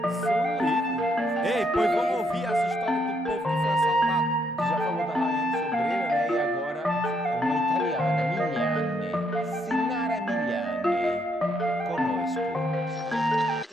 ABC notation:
X:1
M:12/8
L:1/16
Q:3/8=106
K:Fmix
V:1 name="Flute"
z2 f2 g2 a2 a2 f2 d4 e2 f4- f/2 z3/2 | z2 f2 g6 a2 b8- b2 z2 | a2 g2 f2 a4 g2 f4 d2 d4- d/2 z3/2 | a2 g2 f2 a4 g2 f4 e2 e4- e/2 z3/2 |
z2 f2 g2 a2 a2 f2 d4 e2 f4- f/2 z3/2 | z2 f2 g3/2 b/2 a2 f2 f2 g6 b4 g2 |]
V:2 name="Balafon"
A2 A6 z2 B4 g2 f4 e4- | e2 A6 z2 B4 c2 B6 z2 | z2 A6 z2 B4 g2 f6 z2 | z2 A6 z2 B4 c2 B4 A4- |
A2 A6 z12 e4- | e2 A6 z2 B4 c6 A4 |]
V:3 name="Balafon"
F,4 z2 C4 z2 B,4 z2 F4 z2 | F,4 z2 C4 z2 E,4 z2 B,4 z2 | F,4 z2 C4 z2 B,4 z2 F4 z2 | F,4 z2 C4 z2 E,4 z2 B,4 z2 |
F,4 z2 C4 z2 B,4 z2 F4 z2 | F,4 z2 C4 z2 E,4 z2 B,4 z2 |]